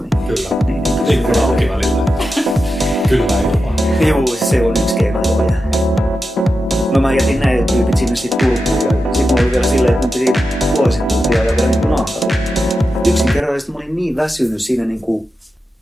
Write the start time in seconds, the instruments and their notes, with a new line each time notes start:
0.12 analog synth bass C2, tine electric piano G3 B3 D4 E4, kick
0.36 open hi-hat
0.51 tine electric piano G3 B3 D4 E4
0.61 kick
0.85 analog synth bass G1, tine electric piano G3 B3 D4 E4, open hi-hat
1.10 kick
1.24 tine electric piano G3 B3 D4 E4
1.34 analog synth bass C2, open hi-hat
1.48 tine electric piano G3 B3 D4 E4
1.58 kick
1.73 analog synth bass C2
1.83 tine electric piano G3 B3 D4 E4, open hi-hat
2.07 analog synth bass C2, tine electric piano G3 B3 D4 E4, kick
2.32 open hi-hat
2.46 tine electric piano G3 B3 D4 E4
2.56 kick
2.80 analog synth bass G1, tine electric piano G3 B3 D4 E4, open hi-hat
3.05 kick
3.19 tine electric piano G3 B3 D4 E4
3.29 analog synth bass C2, open hi-hat
3.43 analog synth bass G1, tine electric piano G3 B3 D4 E4
3.54 kick
3.68 analog synth bass D2
3.78 tine electric piano F#3 A3 C4 E4, open hi-hat
4.02 analog synth bass D2, tine electric piano F#3 A3 C4 E4, kick
4.27 open hi-hat
4.41 tine electric piano F#3 A3 C4 E4
4.51 kick
4.75 analog synth bass A1, tine electric piano F#3 A3 C4 E4, open hi-hat
5.00 kick
5.14 tine electric piano F#3 A3 C4 E4
5.24 analog synth bass D2, open hi-hat
5.39 tine electric piano F#3 A3 C4 E4
5.49 kick
5.63 analog synth bass D2
5.73 tine electric piano F#3 A3 C4 E4, open hi-hat
5.97 analog synth bass D2, tine electric piano F#3 A3 C4 E4, kick
6.22 open hi-hat
6.36 tine electric piano F#3 A3 C4 E4
6.46 kick
6.70 analog synth bass A1, tine electric piano F#3 A3 C4 E4, open hi-hat
6.95 kick
7.09 tine electric piano F#3 A3 C4 E4
7.20 analog synth bass D2, open hi-hat
7.34 analog synth bass D1
7.44 tine electric piano F#3 A3 C4 F#4, kick
7.59 analog synth bass A1
7.68 analog synth bass C2, tine electric piano F#3 A3 C4 A4, open hi-hat
7.92 analog synth bass C2, tine electric piano G3 B3 D4 E4, kick
8.07 closed hi-hat
8.17 open hi-hat
8.31 tine electric piano G3 B3 D4 E4, closed hi-hat
8.41 kick, clap
8.56 closed hi-hat
8.66 analog synth bass G1, tine electric piano G3 B3 D4 E4, open hi-hat
8.80 closed hi-hat
8.90 kick
9.05 tine electric piano G3 B3 D4 E4
9.15 analog synth bass C2, open hi-hat
9.29 tine electric piano G3 B3 D4 E4, closed hi-hat
9.39 kick, clap
9.54 analog synth bass C2, closed hi-hat
9.63 tine electric piano G3 B3 D4 E4, open hi-hat
9.78 closed hi-hat
9.88 analog synth bass C2, tine electric piano G3 B3 D4 E4, kick
10.02 closed hi-hat
10.12 open hi-hat
10.27 tine electric piano G3 B3 D4 E4, closed hi-hat
10.36 kick, clap
10.51 closed hi-hat
10.61 analog synth bass G1, tine electric piano G3 B3 D4 E4, open hi-hat
10.76 closed hi-hat
10.85 kick
11.00 tine electric piano G3 B3 D4 E4
11.10 analog synth bass C2, open hi-hat
11.24 analog synth bass G1, tine electric piano G3 B3 D4 E4, closed hi-hat
11.34 kick, clap
11.49 analog synth bass D2, closed hi-hat
11.58 tine electric piano F#3 A3 C4 E4, open hi-hat
11.73 closed hi-hat
11.83 analog synth bass D2, tine electric piano F#3 A3 C4 E4, kick
11.97 closed hi-hat
12.07 open hi-hat
12.22 tine electric piano F#3 A3 C4 E4, closed hi-hat
12.31 kick, clap
12.46 closed hi-hat
12.56 analog synth bass A1, tine electric piano F#3 A3 C4 E4, open hi-hat
12.71 closed hi-hat
12.80 kick
12.95 tine electric piano F#3 A3 C4 E4
13.05 analog synth bass D2, open hi-hat
13.19 tine electric piano F#3 A3 C4 E4, closed hi-hat
13.29 kick, clap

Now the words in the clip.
Niin, Kyllä. Niin, niin pysyy Ikkuna auki välillä. Kylmää ilmaa. Joo, se on yksi keino joo. Ja... No mä jätin näitä tyypit sinne sitten Turkuun ja sitten mulla oli vielä silleen, että mun piti puolisen tuntia ajaa vielä niin kuin Naantaliin. Yksinkertaisesti mä olin niin väsynyt siinä niin kuin